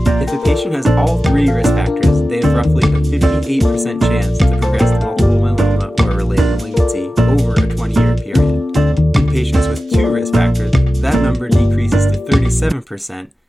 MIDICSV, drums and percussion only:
0, 0, Header, 1, 2, 480
1, 0, Start_track
1, 0, Key_signature, -2, "major"
1, 0, Tempo, 790514
1, 277, Time_signature, 4, 2, 24, 8
1, 7730, End_track
2, 0, Start_track
2, 0, Title_t, "Drums"
2, 33, Note_on_c, 9, 69, 57
2, 35, Note_on_c, 9, 42, 71
2, 37, Note_on_c, 9, 36, 99
2, 94, Note_off_c, 9, 69, 0
2, 95, Note_off_c, 9, 42, 0
2, 97, Note_off_c, 9, 36, 0
2, 167, Note_on_c, 9, 69, 66
2, 169, Note_on_c, 9, 42, 51
2, 228, Note_off_c, 9, 69, 0
2, 229, Note_off_c, 9, 42, 0
2, 275, Note_on_c, 9, 42, 76
2, 275, Note_on_c, 9, 69, 53
2, 277, Note_on_c, 9, 36, 95
2, 336, Note_off_c, 9, 42, 0
2, 336, Note_off_c, 9, 69, 0
2, 338, Note_off_c, 9, 36, 0
2, 518, Note_on_c, 9, 69, 50
2, 522, Note_on_c, 9, 42, 62
2, 579, Note_off_c, 9, 69, 0
2, 583, Note_off_c, 9, 42, 0
2, 649, Note_on_c, 9, 42, 50
2, 650, Note_on_c, 9, 69, 66
2, 710, Note_off_c, 9, 42, 0
2, 711, Note_off_c, 9, 69, 0
2, 753, Note_on_c, 9, 42, 75
2, 756, Note_on_c, 9, 36, 99
2, 765, Note_on_c, 9, 37, 106
2, 814, Note_off_c, 9, 42, 0
2, 816, Note_off_c, 9, 36, 0
2, 826, Note_off_c, 9, 37, 0
2, 888, Note_on_c, 9, 69, 46
2, 948, Note_off_c, 9, 69, 0
2, 994, Note_on_c, 9, 69, 65
2, 996, Note_on_c, 9, 42, 57
2, 1055, Note_off_c, 9, 69, 0
2, 1057, Note_off_c, 9, 42, 0
2, 1130, Note_on_c, 9, 42, 45
2, 1191, Note_off_c, 9, 42, 0
2, 1232, Note_on_c, 9, 42, 92
2, 1235, Note_on_c, 9, 36, 108
2, 1238, Note_on_c, 9, 69, 54
2, 1293, Note_off_c, 9, 42, 0
2, 1296, Note_off_c, 9, 36, 0
2, 1299, Note_off_c, 9, 69, 0
2, 1469, Note_on_c, 9, 42, 74
2, 1476, Note_on_c, 9, 69, 47
2, 1530, Note_off_c, 9, 42, 0
2, 1537, Note_off_c, 9, 69, 0
2, 1600, Note_on_c, 9, 42, 46
2, 1661, Note_off_c, 9, 42, 0
2, 1710, Note_on_c, 9, 42, 99
2, 1714, Note_on_c, 9, 36, 121
2, 1721, Note_on_c, 9, 37, 123
2, 1771, Note_off_c, 9, 42, 0
2, 1775, Note_off_c, 9, 36, 0
2, 1781, Note_off_c, 9, 37, 0
2, 1846, Note_on_c, 9, 69, 44
2, 1907, Note_off_c, 9, 69, 0
2, 1949, Note_on_c, 9, 46, 75
2, 1950, Note_on_c, 9, 69, 62
2, 1952, Note_on_c, 9, 36, 90
2, 2010, Note_off_c, 9, 46, 0
2, 2010, Note_off_c, 9, 69, 0
2, 2013, Note_off_c, 9, 36, 0
2, 2081, Note_on_c, 9, 42, 48
2, 2083, Note_on_c, 9, 69, 68
2, 2142, Note_off_c, 9, 42, 0
2, 2143, Note_off_c, 9, 69, 0
2, 2188, Note_on_c, 9, 42, 75
2, 2191, Note_on_c, 9, 69, 56
2, 2192, Note_on_c, 9, 36, 100
2, 2249, Note_off_c, 9, 42, 0
2, 2251, Note_off_c, 9, 69, 0
2, 2253, Note_off_c, 9, 36, 0
2, 2433, Note_on_c, 9, 69, 47
2, 2437, Note_on_c, 9, 42, 66
2, 2493, Note_off_c, 9, 69, 0
2, 2498, Note_off_c, 9, 42, 0
2, 2562, Note_on_c, 9, 42, 51
2, 2565, Note_on_c, 9, 69, 69
2, 2623, Note_off_c, 9, 42, 0
2, 2626, Note_off_c, 9, 69, 0
2, 2669, Note_on_c, 9, 42, 75
2, 2673, Note_on_c, 9, 36, 106
2, 2681, Note_on_c, 9, 37, 112
2, 2730, Note_off_c, 9, 42, 0
2, 2733, Note_off_c, 9, 36, 0
2, 2741, Note_off_c, 9, 37, 0
2, 2803, Note_on_c, 9, 69, 47
2, 2808, Note_on_c, 9, 37, 64
2, 2864, Note_off_c, 9, 69, 0
2, 2869, Note_off_c, 9, 37, 0
2, 2907, Note_on_c, 9, 69, 62
2, 2911, Note_on_c, 9, 42, 57
2, 2918, Note_on_c, 9, 37, 70
2, 2968, Note_off_c, 9, 69, 0
2, 2972, Note_off_c, 9, 42, 0
2, 2978, Note_off_c, 9, 37, 0
2, 3042, Note_on_c, 9, 42, 43
2, 3103, Note_off_c, 9, 42, 0
2, 3149, Note_on_c, 9, 42, 95
2, 3149, Note_on_c, 9, 69, 60
2, 3152, Note_on_c, 9, 36, 108
2, 3209, Note_off_c, 9, 42, 0
2, 3210, Note_off_c, 9, 69, 0
2, 3213, Note_off_c, 9, 36, 0
2, 3388, Note_on_c, 9, 42, 75
2, 3391, Note_on_c, 9, 69, 46
2, 3449, Note_off_c, 9, 42, 0
2, 3452, Note_off_c, 9, 69, 0
2, 3525, Note_on_c, 9, 42, 44
2, 3586, Note_off_c, 9, 42, 0
2, 3629, Note_on_c, 9, 42, 95
2, 3634, Note_on_c, 9, 36, 115
2, 3639, Note_on_c, 9, 37, 122
2, 3689, Note_off_c, 9, 42, 0
2, 3694, Note_off_c, 9, 36, 0
2, 3700, Note_off_c, 9, 37, 0
2, 3758, Note_on_c, 9, 69, 43
2, 3819, Note_off_c, 9, 69, 0
2, 3868, Note_on_c, 9, 69, 61
2, 3870, Note_on_c, 9, 46, 75
2, 3872, Note_on_c, 9, 36, 98
2, 3928, Note_off_c, 9, 69, 0
2, 3930, Note_off_c, 9, 46, 0
2, 3933, Note_off_c, 9, 36, 0
2, 4002, Note_on_c, 9, 69, 69
2, 4004, Note_on_c, 9, 42, 51
2, 4063, Note_off_c, 9, 69, 0
2, 4065, Note_off_c, 9, 42, 0
2, 4108, Note_on_c, 9, 69, 52
2, 4110, Note_on_c, 9, 42, 75
2, 4113, Note_on_c, 9, 36, 98
2, 4169, Note_off_c, 9, 69, 0
2, 4171, Note_off_c, 9, 42, 0
2, 4174, Note_off_c, 9, 36, 0
2, 4349, Note_on_c, 9, 69, 49
2, 4359, Note_on_c, 9, 42, 65
2, 4409, Note_off_c, 9, 69, 0
2, 4420, Note_off_c, 9, 42, 0
2, 4482, Note_on_c, 9, 69, 72
2, 4486, Note_on_c, 9, 42, 53
2, 4542, Note_off_c, 9, 69, 0
2, 4547, Note_off_c, 9, 42, 0
2, 4593, Note_on_c, 9, 42, 71
2, 4595, Note_on_c, 9, 36, 106
2, 4604, Note_on_c, 9, 37, 107
2, 4653, Note_off_c, 9, 42, 0
2, 4655, Note_off_c, 9, 36, 0
2, 4665, Note_off_c, 9, 37, 0
2, 4718, Note_on_c, 9, 69, 45
2, 4779, Note_off_c, 9, 69, 0
2, 4821, Note_on_c, 9, 69, 63
2, 4839, Note_on_c, 9, 42, 61
2, 4881, Note_off_c, 9, 69, 0
2, 4900, Note_off_c, 9, 42, 0
2, 4964, Note_on_c, 9, 42, 46
2, 5025, Note_off_c, 9, 42, 0
2, 5069, Note_on_c, 9, 69, 57
2, 5072, Note_on_c, 9, 42, 96
2, 5074, Note_on_c, 9, 36, 106
2, 5129, Note_off_c, 9, 69, 0
2, 5133, Note_off_c, 9, 42, 0
2, 5134, Note_off_c, 9, 36, 0
2, 5310, Note_on_c, 9, 42, 73
2, 5311, Note_on_c, 9, 69, 46
2, 5371, Note_off_c, 9, 42, 0
2, 5372, Note_off_c, 9, 69, 0
2, 5445, Note_on_c, 9, 42, 43
2, 5505, Note_off_c, 9, 42, 0
2, 5552, Note_on_c, 9, 42, 98
2, 5555, Note_on_c, 9, 36, 118
2, 5563, Note_on_c, 9, 37, 114
2, 5613, Note_off_c, 9, 42, 0
2, 5616, Note_off_c, 9, 36, 0
2, 5623, Note_off_c, 9, 37, 0
2, 5682, Note_on_c, 9, 69, 44
2, 5743, Note_off_c, 9, 69, 0
2, 5786, Note_on_c, 9, 69, 60
2, 5794, Note_on_c, 9, 36, 93
2, 5794, Note_on_c, 9, 46, 75
2, 5846, Note_off_c, 9, 69, 0
2, 5854, Note_off_c, 9, 36, 0
2, 5855, Note_off_c, 9, 46, 0
2, 5923, Note_on_c, 9, 69, 65
2, 5929, Note_on_c, 9, 42, 52
2, 5983, Note_off_c, 9, 69, 0
2, 5990, Note_off_c, 9, 42, 0
2, 6029, Note_on_c, 9, 69, 52
2, 6035, Note_on_c, 9, 42, 75
2, 6036, Note_on_c, 9, 36, 104
2, 6089, Note_off_c, 9, 69, 0
2, 6095, Note_off_c, 9, 42, 0
2, 6096, Note_off_c, 9, 36, 0
2, 6274, Note_on_c, 9, 69, 51
2, 6283, Note_on_c, 9, 42, 65
2, 6334, Note_off_c, 9, 69, 0
2, 6344, Note_off_c, 9, 42, 0
2, 6405, Note_on_c, 9, 69, 73
2, 6410, Note_on_c, 9, 42, 51
2, 6465, Note_off_c, 9, 69, 0
2, 6470, Note_off_c, 9, 42, 0
2, 6515, Note_on_c, 9, 42, 74
2, 6517, Note_on_c, 9, 36, 108
2, 6527, Note_on_c, 9, 37, 112
2, 6576, Note_off_c, 9, 42, 0
2, 6578, Note_off_c, 9, 36, 0
2, 6588, Note_off_c, 9, 37, 0
2, 6646, Note_on_c, 9, 69, 50
2, 6707, Note_off_c, 9, 69, 0
2, 6748, Note_on_c, 9, 69, 66
2, 6761, Note_on_c, 9, 42, 60
2, 6809, Note_off_c, 9, 69, 0
2, 6822, Note_off_c, 9, 42, 0
2, 6891, Note_on_c, 9, 42, 45
2, 6951, Note_off_c, 9, 42, 0
2, 6992, Note_on_c, 9, 69, 58
2, 6997, Note_on_c, 9, 36, 113
2, 7000, Note_on_c, 9, 42, 93
2, 7053, Note_off_c, 9, 69, 0
2, 7058, Note_off_c, 9, 36, 0
2, 7060, Note_off_c, 9, 42, 0
2, 7235, Note_on_c, 9, 69, 45
2, 7236, Note_on_c, 9, 42, 72
2, 7296, Note_off_c, 9, 42, 0
2, 7296, Note_off_c, 9, 69, 0
2, 7371, Note_on_c, 9, 42, 43
2, 7432, Note_off_c, 9, 42, 0
2, 7479, Note_on_c, 9, 36, 117
2, 7479, Note_on_c, 9, 42, 94
2, 7489, Note_on_c, 9, 37, 115
2, 7539, Note_off_c, 9, 36, 0
2, 7539, Note_off_c, 9, 42, 0
2, 7550, Note_off_c, 9, 37, 0
2, 7606, Note_on_c, 9, 69, 44
2, 7667, Note_off_c, 9, 69, 0
2, 7711, Note_on_c, 9, 69, 65
2, 7730, Note_off_c, 9, 69, 0
2, 7730, End_track
0, 0, End_of_file